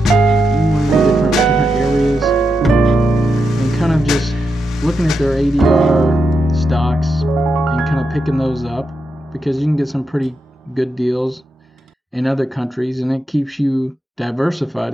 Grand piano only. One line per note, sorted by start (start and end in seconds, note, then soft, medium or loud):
0.10 0.87 G#4 medium
0.10 0.92 F5 medium
0.88 2.65 D#3 soft
0.88 2.63 G#3 soft
0.88 2.67 B3 soft
0.92 2.68 F#3 soft
0.92 1.32 F#4 medium
0.92 1.36 D#5 medium
1.37 2.18 B4 medium
1.37 2.23 F#5 medium
2.22 2.65 F4 soft
2.22 2.64 C#5 medium
2.61 5.58 D3 soft
2.61 5.60 G#3 soft
2.68 5.62 A#3 soft
2.68 5.05 F4 soft
2.68 5.04 D5 medium
5.59 10.17 D#2 medium
5.59 10.18 D#3 medium
5.59 10.19 F#3 medium
5.59 10.19 C#4 soft
5.59 10.20 F4 medium
5.65 10.19 D#5 medium
7.21 11.75 G#4 soft
7.28 11.82 C#5 soft
7.37 11.90 F5 soft
7.46 11.94 G#5 soft
7.56 11.94 C#6 soft
7.67 11.94 F6 soft
7.78 11.94 G#6 soft